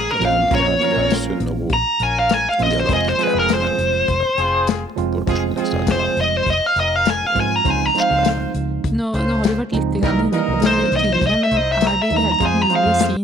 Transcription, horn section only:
0.50 0.66 C#4 medium
0.50 0.67 F4 medium
0.50 0.67 A#4 medium
0.80 1.40 C#4 medium
0.80 1.40 F4 medium
0.80 1.40 A#4 medium
2.00 2.45 C#4 medium
2.00 2.45 F4 medium
2.00 2.45 A#4 medium
2.89 3.05 C4 medium
2.89 3.05 F4 medium
2.89 3.05 G#4 medium
3.19 3.79 C4 medium
3.19 3.79 F4 medium
3.19 3.78 G#4 medium
4.37 4.83 C4 medium
4.37 4.83 F4 medium
4.37 4.83 G#4 medium
5.28 5.43 C4 medium
5.28 5.43 F4 medium
5.28 5.43 G#4 medium
5.57 6.17 C4 medium
5.57 6.17 F4 medium
5.57 6.17 G#4 medium
6.76 7.22 C4 medium
6.76 7.22 F4 medium
6.76 7.21 A#4 medium
7.65 7.81 C#4 medium
7.65 7.81 F4 medium
7.65 7.81 C5 medium
7.95 8.55 F4 medium
7.95 8.55 C5 medium
9.14 9.59 C#4 medium
9.14 9.59 F4 medium
9.14 9.59 C5 medium
10.03 10.19 D#4 medium
10.03 10.19 E4 medium
10.03 10.19 A#4 medium
10.33 10.92 D#4 medium
10.33 10.92 A#4 loud
11.51 11.97 D#4 medium
11.51 11.97 E4 medium
11.51 11.97 C5 medium
12.41 12.56 F4 medium
12.41 12.56 G#4 medium
12.41 12.57 C5 medium
12.70 13.17 F4 medium
12.70 13.17 G#4 medium
12.70 13.17 C5 medium

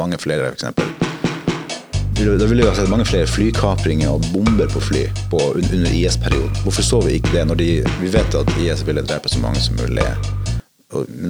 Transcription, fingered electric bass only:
1.94 2.15 G1 medium
2.17 2.59 A#1 medium
2.63 3.05 G1 medium
3.09 3.51 A#1 medium
3.55 3.97 G1 medium
4.01 4.22 A1 medium
4.47 5.35 G1 medium
5.63 5.84 G1 medium
5.86 6.28 A#1 medium
6.32 6.74 G1 medium
6.78 7.20 A#1 medium
7.24 7.66 G1 medium
7.70 7.92 A1 medium
8.17 9.05 G1 medium
9.32 9.53 G1 medium
9.55 9.97 A#1 medium
10.01 10.43 G1 medium
10.47 10.60 A#1 medium

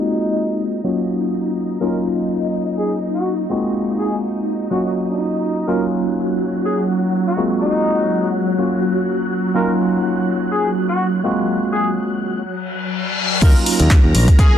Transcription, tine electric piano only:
0.00 0.79 G#3 medium
0.00 0.79 A#3 medium
0.00 0.80 C4 medium
0.00 0.80 F4 medium
0.00 0.80 F#4 loud
0.84 1.76 F#3 medium
0.84 1.76 A#3 medium
0.84 1.77 C#4 medium
0.84 1.77 F4 medium
0.84 1.77 F#4 medium
1.80 3.46 F#3 medium
1.80 3.46 A#3 medium
1.80 3.46 C#4 medium
1.80 3.46 D#4 medium
1.80 3.47 F4 loud
3.50 4.67 G#3 medium
3.50 4.67 A#3 medium
3.50 4.67 C4 medium
3.50 4.67 F4 medium
3.50 4.67 F#4 loud
4.70 5.63 F#3 medium
4.70 5.63 A#3 medium
4.70 5.64 C#4 medium
4.70 5.64 F4 medium
4.70 5.64 F#4 medium
5.67 7.33 F#3 medium
5.67 7.33 A#3 medium
5.67 7.33 C#4 medium
5.67 7.33 D#4 medium
5.67 7.33 F4 loud
7.37 8.54 G#3 medium
7.37 8.54 A#3 medium
7.37 8.54 C4 medium
7.37 8.54 F4 medium
7.37 8.54 F#4 medium
8.58 9.50 F#3 medium
8.58 9.51 A#3 medium
8.58 9.51 C#4 medium
8.58 9.51 F4 medium
8.58 9.51 F#4 medium
9.54 11.20 F#3 medium
9.54 11.20 A#3 medium
9.54 11.20 C#4 medium
9.54 11.20 D#4 medium
9.54 11.20 F4 loud
11.24 12.41 G#3 medium
11.24 12.41 A#3 medium
11.24 12.41 C4 medium
11.24 12.41 F4 medium
11.24 12.42 F#4 loud
13.42 14.58 F#3 loud
13.42 14.58 A#3 medium
13.42 14.58 C#4 medium
13.42 14.58 D#4 medium
13.42 14.58 F4 loud

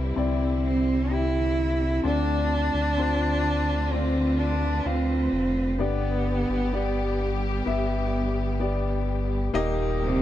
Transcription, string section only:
0.00 9.50 D3 medium
0.00 2.01 G3 medium
0.00 3.88 C4 medium
0.00 2.01 E4 medium
2.03 5.75 A3 medium
2.03 5.75 F4 medium
3.92 5.77 B4 medium
5.78 9.50 G3 medium
5.78 9.50 B3 medium
5.78 9.50 G4 medium
9.53 10.21 A#2 medium
9.53 10.21 G3 medium
9.53 10.21 A#3 medium
9.53 10.21 G4 loud

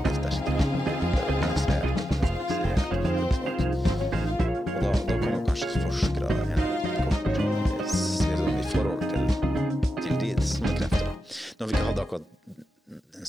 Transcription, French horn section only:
0.00 2.05 D#4 loud
0.05 2.05 C#3 medium
0.05 2.05 F3 medium
0.05 2.05 C4 medium
2.22 4.37 D#3 medium
2.22 6.26 G#3 medium
2.22 4.38 C4 medium
2.22 6.26 F4 medium
4.38 6.27 C#3 medium
4.38 6.27 A#3 medium
6.30 8.72 C3 medium
6.30 8.72 F#3 medium
6.30 8.72 G#3 medium
6.30 10.75 D#4 loud
8.73 10.75 C#3 medium
8.73 10.75 F3 medium
8.73 10.75 C4 medium
10.92 11.17 C3 medium
10.92 11.17 F3 medium
10.92 11.17 G#3 medium
10.92 11.17 D#4 medium

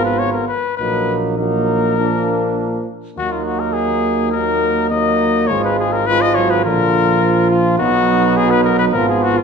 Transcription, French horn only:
0.00 0.49 B3 medium
0.80 1.35 A#3 medium
1.38 1.97 A#3 medium
1.98 2.87 A#3 medium
3.18 4.31 A#3 medium
4.35 4.91 A#3 medium
4.92 5.52 A#3 medium
5.50 6.07 G#3 medium
6.07 6.36 G#3 medium
6.38 6.65 F#3 medium
6.66 7.82 F3 medium
7.80 8.94 B3 medium
8.94 9.43 B3 medium

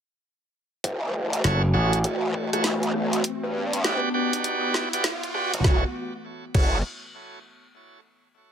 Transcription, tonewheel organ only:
1.44 1.62 E4 medium
1.44 1.62 F#4 medium
1.44 1.62 A4 medium
1.44 1.63 C#5 loud
1.74 1.99 E4 medium
1.74 1.99 F#4 medium
1.74 1.99 A4 medium
1.74 1.99 C#5 loud
2.53 2.64 E4 medium
2.53 2.64 F#4 medium
2.53 2.64 A4 medium
2.53 2.64 C#5 medium
3.84 4.09 F#4 medium
3.84 4.09 G4 medium
3.84 4.09 B4 medium
3.84 4.09 D5 loud
4.14 4.89 F#4 medium
4.14 4.89 G4 medium
4.14 4.89 B4 medium
4.14 4.89 D5 medium
4.93 5.04 F#4 medium
4.93 5.04 G4 medium
4.93 5.04 B4 medium
4.93 5.04 D5 medium
5.34 5.52 F#4 medium
5.34 5.53 G4 medium
5.34 5.52 B4 medium
5.34 5.53 D5 medium
5.65 5.84 E4 medium
5.65 5.84 F#4 medium
5.65 5.84 A4 medium
5.65 5.84 C#5 medium
6.54 6.78 E4 medium
6.54 6.78 F#4 medium
6.54 6.78 A4 medium
6.54 6.78 C#5 loud

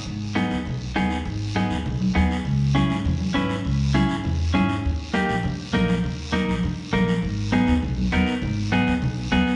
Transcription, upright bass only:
0.06 0.42 G#1 medium
0.51 0.63 D#2 medium
0.66 0.90 B1 medium
0.96 1.20 D#2 medium
1.25 1.61 G#1 loud
1.71 1.83 D#2 medium
1.86 2.09 B1 loud
2.15 2.39 D#2 medium
2.45 2.81 C#2 medium
2.90 3.02 G#1 medium
3.05 3.29 E2 medium
3.35 3.59 G#1 medium
3.65 4.01 C#2 medium
4.10 4.21 G#1 medium
4.25 4.48 E2 loud
4.55 4.78 G#1 loud
4.85 5.20 D#2 medium
5.29 5.41 A#1 medium
5.44 5.68 G2 medium
5.74 5.98 A#1 medium
6.04 6.39 D#2 medium
6.48 6.60 A#1 medium
6.63 6.87 G2 loud
6.93 7.17 A#1 medium
7.23 7.59 G#1 medium
7.68 7.80 D#2 medium
7.83 8.06 B1 loud
8.12 8.36 D#2 medium
8.42 8.78 G#1 medium
8.87 8.99 D#2 medium
9.02 9.26 B1 loud
9.32 9.55 D#2 medium

